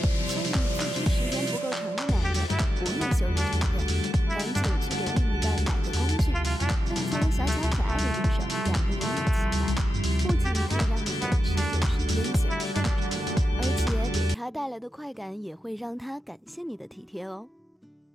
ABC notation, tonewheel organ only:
X:1
M:4/4
L:1/16
Q:"Swing 16ths" 1/4=117
K:Em
V:1 name="Tonewheel organ" clef=bass
[C,=F,G,E]3 [C,F,G,E] [C,F,G,E]3 [C,F,G,E] [C,F,G,E]2 [C,F,G,E]2 z4 | [D,G,A,F]3 [D,G,A,F]3 [D,G,A,F]8- [D,G,A,F]2 | [D,G,A,F]3 [D,G,A,F]3 [D,G,A,F]8- [D,G,A,F]2 | [C,=F,G,E]3 [C,F,G,E]3 [C,F,G,E]8- [C,F,G,E]2 |
[C,=F,G,E]3 [C,F,G,E]3 [C,F,G,E]8- [C,F,G,E]2 | [D,G,A,F]3 [D,G,A,F]3 [D,G,A,F]8- [D,G,A,F]2 | [D,G,A,F]3 [D,G,A,F]3 [D,G,A,F]8- [D,G,A,F]2 |]